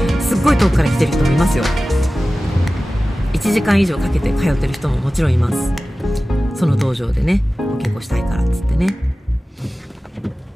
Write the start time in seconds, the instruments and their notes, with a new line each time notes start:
Already playing: synth keys F3 A#3 C#4 A#4, supersaw synth F3 A#3 C#4
0.09 sub bass A#1, clean electric guitar A#3 C#4 F4 A#4, kick, shaker
0.21 muted clean electric guitar stroke, closed hi-hat, shaker
0.34 muted clean electric guitar stroke, open hi-hat, shaker
0.47 sub bass A#1, clean electric guitar A#3 C#4 F4 A#4, closed hi-hat, shaker
0.60 muted clean electric guitar stroke, kick, clap, shaker
0.73 sub bass A#1, muted clean electric guitar stroke, closed hi-hat, shaker
0.86 sub bass A#2, clean electric guitar A#3 C#4 F4 A#4, open hi-hat, shaker
0.99 muted clean electric guitar stroke, closed hi-hat, shaker
1.12 sub bass D#1, supersaw synth D#3 D#4 F4 A#4, synth keys F3 A#3 D#4 A#4, muted clean electric guitar stroke, shaker
1.25 clean electric guitar A#3 D#4 F4 A#4, closed hi-hat, shaker
1.38 sub bass F1, synth keys F3 A#3 D#4 A#4, muted clean electric guitar stroke, open hi-hat, shaker
1.51 muted clean electric guitar stroke, closed hi-hat, shaker
1.64 sub bass D#1, muted clean electric guitar stroke, clap, shaker
1.77 clean electric guitar A#3 D#4 F4 A#4, closed hi-hat, shaker
1.89 sub bass C2, synth keys F3 A#3 D#4 A#4, muted clean electric guitar stroke, open hi-hat, shaker
2.03 muted clean electric guitar stroke, closed hi-hat, shaker
2.15 sub bass F1, synth keys F3 C4 D#4 G#4, downlifter
2.55 sub bass F2
2.67 finger snap
2.93 sub bass G#1
3.19 sub bass F1
3.45 synth keys F3 C4 D#4 G#4
3.71 sub bass F2, finger snap
3.96 sub bass F1, synth keys F3 C4 D#4 G#4
4.10 sub bass C2
4.22 sub bass F1, synth keys F3 G#3 C#4 G#4
4.49 sub bass F1
4.74 finger snap
4.87 sub bass G#1
5.13 sub bass F1
5.26 sub bass F2
5.51 synth keys F3 G#3 C#4 G#4
5.65 sub bass F1
5.78 finger snap
6.03 sub bass D#1, synth keys F3 G#3 C#4 G#4
6.29 sub bass G#1, synth keys D#3 A#3 C4 G#4
6.68 sub bass G#2
6.81 finger snap
7.07 sub bass A#1
7.33 sub bass G#1
7.59 synth keys D#3 A#3 C4 G#4
7.85 sub bass G#2, finger snap
8.10 sub bass A#1, synth keys F3 A#3 C#4 A#4
8.24 sub bass F1
8.36 sub bass A#1
8.62 sub bass A#1
8.88 finger snap
9.01 sub bass C2
9.27 sub bass A#1